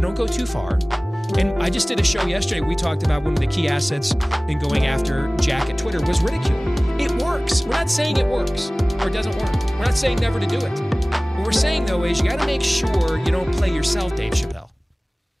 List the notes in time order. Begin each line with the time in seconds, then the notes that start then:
Already playing: A1 A3 F4 G4 A4 C5 E5
0.07 E4
0.28 F4, closed hi-hat
0.39 closed hi-hat
0.49 G4
0.71 A1, kick
0.81 closed hi-hat
0.92 A4, clap
1.03 A2
1.13 A4
1.24 closed hi-hat
1.29 G3 G4, closed hi-hat
1.34 G1 G4 B4, kick, closed hi-hat
1.40 D5, closed hi-hat
1.56 F4
1.66 closed hi-hat
1.77 E4
1.98 G1 F4, kick, closed hi-hat
2.09 closed hi-hat
2.19 G4, clap
2.41 G2
2.51 G1, closed hi-hat
2.62 G1 A4
2.83 G2, closed hi-hat
3.05 G1 G4, kick, closed hi-hat
3.26 G1 F4
3.37 G2, kick, closed hi-hat
3.47 E4
3.68 F4, closed hi-hat
3.79 closed hi-hat
3.90 D3 G4
4.00 G2
4.11 D2, kick
4.21 clap, closed hi-hat
4.32 A4, clap
4.53 A4
4.64 closed hi-hat
4.69 A3 A4, closed hi-hat
4.75 A1 C3 E3 A3 E4 G4 C5, kick, closed hi-hat
4.80 E5, closed hi-hat
4.96 F4
5.07 closed hi-hat
5.18 E4
5.39 A1 F4, kick, closed hi-hat
5.50 closed hi-hat
5.60 G4, clap
5.81 B1
5.92 A1, closed hi-hat
5.99 A1 A4, closed hi-hat
6.06 closed hi-hat
6.13 A1, kick, closed hi-hat
6.20 closed hi-hat
6.27 closed hi-hat
6.34 C3
6.44 A1 G4, kick, closed hi-hat
6.66 A1 F4
6.77 A1, kick, closed hi-hat
6.87 E4
7.09 F4, closed hi-hat
7.20 closed hi-hat
7.30 G4
7.51 A1, kick, cross-stick
7.62 closed hi-hat
7.73 A4, clap
7.83 A2
7.94 A4
8.05 closed hi-hat
8.10 G3 G4
8.15 G1 D3 G3 B3 G4 B4, kick, closed hi-hat
8.21 D5
8.37 F4
8.47 closed hi-hat
8.58 E4
8.79 G1 F4, kick, closed hi-hat
8.90 closed hi-hat
9.00 G4, clap
9.22 G2
9.32 G1, closed hi-hat
9.40 G1 A4, closed hi-hat
9.47 closed hi-hat
9.54 B1, kick, closed hi-hat
9.61 closed hi-hat
9.68 closed hi-hat
9.86 G1 G4, kick, closed hi-hat
10.06 G1 F4
10.17 G2, kick, closed hi-hat
10.28 E4
10.49 F4, closed hi-hat
10.60 closed hi-hat
10.71 D3 G4
10.81 G2
10.92 D2, kick, cross-stick
11.02 closed hi-hat
11.13 A4, clap
11.34 A4
11.45 closed hi-hat
11.50 A3 A4
11.56 A1 C3 E3 A3 E4 G4 C5, kick, closed hi-hat
11.61 E5
11.77 F4
11.88 closed hi-hat
11.98 E4
12.19 A1 F4, kick, closed hi-hat
12.30 closed hi-hat
12.41 G4, clap
12.62 B1
12.73 A1, closed hi-hat
12.80 A1 A4, closed hi-hat
12.87 closed hi-hat
12.94 A1, kick, closed hi-hat
13.01 closed hi-hat
13.08 closed hi-hat
13.15 C3
13.26 A1 G4, kick, closed hi-hat
13.47 A1 F4
13.58 A1, kick, closed hi-hat
13.68 E4
13.90 F4, closed hi-hat
14.01 closed hi-hat
14.11 G4
14.32 A1, kick, cross-stick
14.43 closed hi-hat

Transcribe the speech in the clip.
don't go too far. And I just did a show yesterday. We talked about one of the key assets in going after Jack at Twitter was ridicule. It works. We're not saying it works or doesn't work. We're not saying never to do it. What we're saying though is you got to make sure you don't play yourself, Dave Chappelle.